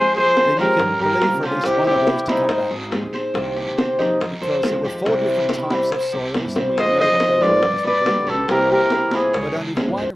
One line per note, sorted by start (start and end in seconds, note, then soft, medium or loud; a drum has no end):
0.00 0.24 F2 loud
0.00 0.57 C3 medium
0.00 0.57 F3 medium
0.00 0.58 G#3 medium
0.00 0.58 C4 medium
0.00 0.58 F4 medium
0.00 0.14 G#4 medium
0.00 0.14 C5 loud
0.15 0.36 G#4 medium
0.15 0.56 G#4 medium
0.15 0.55 C5 loud
0.15 high bongo soft
0.15 high conga soft
0.25 0.76 F3 medium
0.36 0.57 C5 medium
0.36 high bongo medium
0.36 high conga medium
0.36 short guiro medium
0.57 0.80 F3 soft
0.57 0.79 G#3 medium
0.57 0.79 C4 medium
0.57 0.99 C#4 medium
0.57 0.79 F4 medium
0.57 0.99 G4 medium
0.57 0.98 A#4 medium
0.57 high bongo soft
0.57 low conga medium
0.57 short guiro medium
0.79 0.99 G2 medium
0.79 muted steel-string acoustic guitar stroke medium
0.79 high bongo medium
0.79 high conga soft
0.79 low conga medium
0.79 long guiro medium
0.99 1.20 G2 medium
0.99 1.41 G4 medium
0.99 1.42 A#4 medium
0.99 1.46 A#4 medium
0.99 high bongo soft
0.99 high conga soft
1.21 1.64 F3 soft
1.21 1.31 G3 medium
1.21 1.64 A#3 soft
1.21 1.65 F4 soft
1.21 1.65 G4 medium
1.21 high bongo medium
1.21 low bongo medium
1.21 high conga medium
1.21 short guiro medium
1.32 1.44 C#3 medium
1.43 1.63 C#2 medium
1.43 1.66 C#4 medium
1.43 1.67 F4 medium
1.43 1.63 G4 medium
1.43 high conga soft
1.43 short guiro medium
1.64 1.95 C2 loud
1.64 2.28 C3 medium
1.64 2.28 E3 medium
1.64 2.28 G3 medium
1.64 2.06 C4 medium
1.64 2.28 C4 medium
1.64 2.26 E4 medium
1.64 1.86 E4 medium
1.64 1.86 G4 loud
1.64 high bongo medium
1.64 high conga soft
1.64 long guiro medium
1.86 2.28 E4 medium
1.86 2.31 G4 medium
1.86 high bongo soft
1.86 high conga soft
1.95 2.47 C3 medium
2.07 2.48 E4 medium
2.07 high bongo medium
2.07 high conga medium
2.07 short guiro medium
2.28 2.49 E3 medium
2.28 2.49 G3 medium
2.28 2.49 C4 medium
2.28 2.71 C4 medium
2.28 2.72 D#4 medium
2.28 2.49 E4 medium
2.28 high bongo soft
2.28 high conga medium
2.28 short guiro medium
2.49 2.70 G#1 medium
2.49 2.70 C5 medium
2.49 muted steel-string acoustic guitar stroke medium
2.49 high bongo medium
2.49 high conga soft
2.49 long guiro medium
2.71 2.91 G#1 medium
2.71 3.12 G#4 medium
2.71 high bongo soft
2.71 high conga soft
2.91 3.02 G#2 medium
2.91 3.34 G#3 soft
2.91 3.35 C4 medium
2.91 3.35 D#4 soft
2.91 3.35 G#4 medium
2.91 high bongo medium
2.91 low bongo medium
2.91 high conga medium
2.91 short guiro medium
3.02 3.14 D#2 medium
3.13 3.34 A#1 loud
3.13 3.55 C5 medium
3.13 high conga medium
3.13 short guiro medium
3.34 3.65 C2 loud
3.34 3.99 C3 medium
3.34 3.99 D#3 medium
3.34 3.99 A#3 medium
3.34 3.99 C4 medium
3.34 3.98 G4 medium
3.34 high bongo medium
3.34 high conga soft
3.34 long guiro medium
3.56 3.77 G4 medium
3.56 high bongo soft
3.56 high conga soft
3.67 4.18 C3 medium
3.78 3.99 C5 medium
3.78 high bongo medium
3.78 high conga medium
3.78 short guiro medium
3.99 4.20 D#3 medium
3.99 4.20 A#3 medium
3.99 4.20 C4 medium
3.99 4.41 D#4 medium
3.99 4.20 G4 medium
3.99 high bongo soft
3.99 low conga medium
3.99 short guiro medium
4.21 4.41 F2 loud
4.21 muted steel-string acoustic guitar stroke medium
4.21 high bongo medium
4.21 high conga soft
4.21 low conga medium
4.21 long guiro medium
4.41 4.62 F2 medium
4.41 4.83 C5 medium
4.41 high bongo soft
4.41 high conga soft
4.63 5.05 D#3 soft
4.63 4.73 F3 medium
4.63 5.06 G#3 medium
4.63 5.06 C4 medium
4.63 5.06 F4 medium
4.63 high bongo medium
4.63 low bongo medium
4.63 high conga medium
4.63 short guiro medium
4.73 4.86 C2 medium
4.84 5.04 F2 medium
4.84 5.05 G4 medium
4.84 high conga soft
4.84 short guiro medium
5.05 5.36 C2 loud
5.05 5.70 C3 medium
5.05 5.70 E3 medium
5.05 5.70 G3 medium
5.05 5.48 C4 medium
5.05 5.69 C4 medium
5.05 5.69 E4 medium
5.05 high bongo medium
5.05 high conga soft
5.05 long guiro medium
5.28 high bongo soft
5.28 high conga soft
5.39 6.10 C3 medium
5.49 5.90 E4 medium
5.49 high bongo medium
5.49 high conga medium
5.49 short guiro medium
5.70 5.91 E3 medium
5.70 5.91 G3 medium
5.70 5.91 C4 medium
5.70 5.91 E4 medium
5.70 high bongo soft
5.70 high conga medium
5.70 short guiro medium
5.91 6.12 C5 medium
5.91 muted steel-string acoustic guitar stroke medium
5.91 high bongo medium
5.91 high conga soft
5.91 long guiro medium
6.13 6.34 C2 medium
6.13 6.55 G4 medium
6.13 high bongo soft
6.13 high conga soft
6.34 6.44 C3 medium
6.34 6.77 E3 soft
6.34 6.77 G3 soft
6.34 6.77 C4 soft
6.34 6.78 E4 medium
6.34 high bongo medium
6.34 low bongo medium
6.34 high conga medium
6.34 short guiro medium
6.45 6.57 G2 medium
6.55 6.76 C2 medium
6.55 6.98 C5 medium
6.55 high bongo medium
6.55 high conga medium
6.55 short guiro medium
6.77 7.08 F2 loud
6.77 7.41 C3 medium
6.77 7.41 D#3 medium
6.77 7.41 G#3 medium
6.77 7.41 C4 medium
6.77 7.41 F4 medium
6.77 6.98 C5 medium
6.77 6.98 D#5 loud
6.77 high bongo medium
6.77 high conga soft
6.77 long guiro medium
6.98 7.19 F4 medium
6.98 7.43 C5 medium
6.98 7.44 D#5 loud
6.98 high bongo soft
6.98 high conga soft
7.10 7.61 F3 medium
7.20 7.41 C5 medium
7.20 high bongo medium
7.20 high conga medium
7.20 short guiro medium
7.41 7.63 D#3 medium
7.41 7.63 G#3 medium
7.41 7.62 C4 medium
7.41 7.83 D4 medium
7.41 7.62 F4 medium
7.41 7.85 B4 medium
7.41 7.85 D5 medium
7.41 high bongo soft
7.41 low conga medium
7.41 short guiro medium
7.63 7.83 G2 medium
7.63 muted steel-string acoustic guitar stroke medium
7.63 high bongo medium
7.63 high conga soft
7.63 low conga medium
7.63 long guiro medium
7.84 8.05 G2 medium
7.84 8.26 B4 medium
7.84 8.29 B4 medium
7.84 8.31 D5 loud
7.84 high bongo soft
7.84 high conga soft
8.05 8.48 D3 medium
8.05 8.15 G3 medium
8.05 8.48 G3 medium
8.05 8.49 B3 soft
8.05 8.49 G4 soft
8.05 high bongo medium
8.05 low bongo medium
8.05 high conga medium
8.05 short guiro medium
8.16 8.28 D2 medium
8.27 8.47 C#2 loud
8.27 8.50 F#4 medium
8.27 8.48 G4 medium
8.27 8.50 A4 medium
8.27 high conga soft
8.27 short guiro medium
8.48 8.79 C2 loud
8.48 9.12 C3 medium
8.48 9.12 E3 medium
8.48 9.13 A#3 medium
8.48 8.90 C4 medium
8.48 9.13 C4 medium
8.48 9.12 E4 medium
8.48 8.70 G4 medium
8.48 8.70 A#4 medium
8.48 high bongo medium
8.48 high conga soft
8.48 long guiro medium
8.70 9.14 G4 medium
8.70 9.17 A#4 loud
8.70 high bongo soft
8.70 high conga soft
8.80 9.31 C3 medium
8.90 9.33 E4 medium
8.90 high bongo medium
8.90 high conga medium
8.90 short guiro medium
9.11 9.34 E3 medium
9.11 9.34 A#3 medium
9.11 9.34 C4 medium
9.11 9.34 E4 medium
9.11 9.56 F4 medium
9.11 high bongo soft
9.11 high conga loud
9.11 short guiro medium
9.16 9.57 G#4 medium
9.33 9.54 C#2 loud
9.33 9.55 C#5 medium
9.33 muted steel-string acoustic guitar stroke medium
9.33 high bongo medium
9.33 high conga soft
9.33 long guiro medium
9.55 9.76 C#2 medium
9.55 9.97 G#4 medium
9.55 high bongo soft
9.55 high conga soft
9.76 9.87 C#3 medium
9.76 10.10 F3 soft
9.76 10.10 G#3 soft
9.76 10.10 C#4 soft
9.76 10.10 F4 medium
9.76 high bongo medium
9.76 low bongo medium
9.76 high conga medium
9.76 short guiro medium
9.88 10.00 G#1 medium
9.97 10.10 E2 medium
9.97 10.10 C5 medium
9.97 short guiro medium